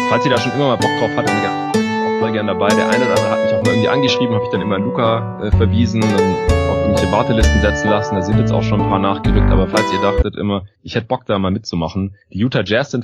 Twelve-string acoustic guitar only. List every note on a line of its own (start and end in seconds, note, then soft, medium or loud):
0.00 0.35 B4 loud
0.37 0.81 G4 medium
0.82 1.27 A4 medium
1.27 1.74 G4 medium
1.74 2.69 A4 medium
2.70 2.90 C#5 loud
2.92 3.15 B4 medium
3.16 3.58 C#5 loud
3.65 5.02 B4 medium
6.02 6.08 A4 medium
6.09 6.15 G4 medium
6.18 6.49 A4 medium
6.49 6.96 C#5 medium
6.97 7.43 C#5 medium
7.43 8.76 D5 loud
9.77 10.22 B4 loud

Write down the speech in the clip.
Falls ihr da schon immer mal Bock drauf hattet, immer gedacht, oh, da wäre ich auch voll gern dabei. Der eine oder andere hat mich auch mal irgendwie angeschrieben, habe ich dann immer Luca äh, verwiesen, dann auf irgendwelche Wartelisten setzen lassen. Da sind jetzt auch schon ein paar nachgerückt. Aber falls ihr dachtet immer, ich hätte Bock da mal mitzumachen, die Utah Jazz sind